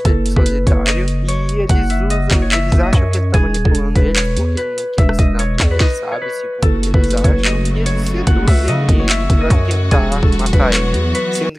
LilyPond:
<<
  \new Staff \with { instrumentName = "Harp" } { \time 4/4 \key fis \dorian \tempo 4 = 146 a'8. b'8. cis''8 dis''4 cis''8 r8 | fis''8 e''8 dis''8. cis''16 e''8. dis''16 cis''4 | gis'8. a'8. b'8 cis''4 b'8 r8 | e''8 dis''8 cis''8. b'16 dis''8. cis''16 b'4 |
a'8. b'8. cis''8 dis''4 cis''8 r8 | fis''8 e''8 dis''8. cis''16 e''8. dis''16 cis''4 | gis'8. a'8. b'8 cis''4 b'8 r8 | }
  \new Staff \with { instrumentName = "String section" } { \clef bass \time 4/4 \key fis \dorian << { r1 | r1 | r1 | r1 |
fis'1~ | fis'1~ | fis'1 | } \\ { r1 | r1 | r1 | r1 |
<cis fis a>1~ | <cis fis a>1 | <e fis b>1 | } >> }
  \new Staff \with { instrumentName = "808-style bass" } { \clef bass \time 4/4 \key fis \dorian fis,,8. fis,,8. fis,,2~ fis,,8 | fis,,4. fis,,4 fis,,8 fis,4 | e,,8 dis,,16 e,,8. e,,4 e,8 r4 | e,,8 e,,4 e,8 r2 |
fis,,8. fis,,8. fis,,2~ fis,,8 | fis,,8 cis,8 cis8 fis,,4 fis,,8 fis,4 | e,,8 dis,,16 e,,8. e,,4 e,8 r4 | }
  \new DrumStaff \with { instrumentName = "Drums" } \drummode { \time 4/4 <hh bd>8 hh16 bd16 hh8 <hh bd>8 <hc hh>8 hh8 hh8 hh8 | <hh bd>8 hh8 hh8 <hc hh bd>8 <hc hh>8 <hh bd>8 <hh bd>8 hh8 | <hh bd>8 hh16 bd16 hh8 <hh bd>8 <hc hh>8 hh8 hh8 hh8 | <hh bd>16 ss16 <hh bd>8 hh8 <hc hh bd>8 <bd sn>4 r4 |
<hh bd>8 hh16 bd16 \tuplet 3/2 { hh16 hh16 hh16 <hh bd>16 r16 r16 } <hc hh>8 hh8 hh8 hh8 | <hh bd>8 <hho bd>8 hh8 <hh bd>8 <hc hh>8 <hh bd>8 <hh bd>8 hh8 | <hh bd>8 hh16 bd16 \tuplet 3/2 { hh16 hh16 hh16 <hh bd>16 r16 r16 } <hc hh>8 hh8 hh8 hh8 | }
>>